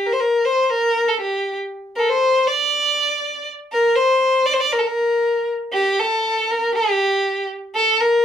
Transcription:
0.07 A#4
0.13 C5
0.20 A#4
0.45 C5
0.63 C5
0.70 A#4
1.09 A4
1.21 G4
1.96 A4 A#4
2.03 A#4
2.09 C5
2.48 D5
3.73 A#4
3.96 C5
4.46 D5
4.54 C5
4.60 D5
4.73 A#4
4.79 A4
4.87 A#4
5.73 G4
6.00 A4
6.51 A#4
6.75 G4
7.76 A4
8.01 A#4

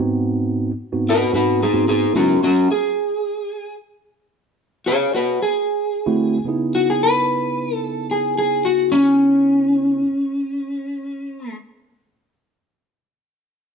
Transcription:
0.00 G#2 B3 C4 D#4 F#4
0.92 G#2 B3 C4 D#4 F#4
1.09 F#4 B4
1.33 G#2 B3 C4 D#4 F#4 B4
1.63 D#4 G#4
1.73 G#2 B3 C4 D#4 F#4
1.88 D#4 G#4
2.14 C#3 G#3 B3 C#4 D#4 E4 F#4
2.44 C#4 F#4
2.72 G#4
4.86 G#4 C#5
5.14 F#4 B4
5.42 G#4
6.06 D3 A3 C4 E4 F#4
6.45 C#3 B3 D#4 E4 G#4
6.75 F#4
6.90 G#4
7.03 B4
7.75 A4
8.11 G#4
8.38 G#4
8.65 F#4
8.92 C#4

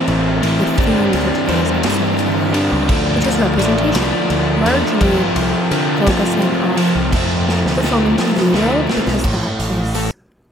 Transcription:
Already playing: A2 E3 A3 C4 E4
0.08 A1, ride
0.41 A1 A2 E3 A3 C4 E4, ride
0.77 G1 G2 D3 G3 C4 D4, kick, ride
1.13 D2, ride
1.47 E2 G2 D3 G3 C4 D4, ride
1.82 G2 D3 G3 C4 D4, snare, ride
2.19 ride
2.52 G2 D3 G3 C4 D4, ride
2.72 C#2
2.87 D2 D3 F3 A3 D4, kick, crash
3.24 D2, ride
3.58 A1 D3 F3 A3 D4, ride
3.94 C2 D3 F3 A3 D4, snare, ride
4.30 D2, ride
4.65 E2 D3 F3 A3 D4, ride
5.00 F2 C3 F3 A3 C4, kick, ride
5.36 C2, ride
5.71 F2 C3 D3 F3 A3 C4, ride
6.05 F2 C3 F3 A3 C4, kick, snare, ride
6.42 ride
6.77 F2 C3 F3 A3 C4, ride
6.95 C2
7.12 F2 C3 F3 A3 C4, kick, snare, crash
7.47 F3 A3 C4, snare
7.65 D2, snare
7.83 C3 F3 A3 C4, snare
8.18 F3 A3 C4, snare
8.37 snare
8.53 D2 C3 F3 A3 C4, snare
8.88 F3 A3 C4, snare
9.06 B1, snare
9.24 A1 A2, kick, crash
9.59 A1, closed hi-hat
9.94 A3, closed hi-hat

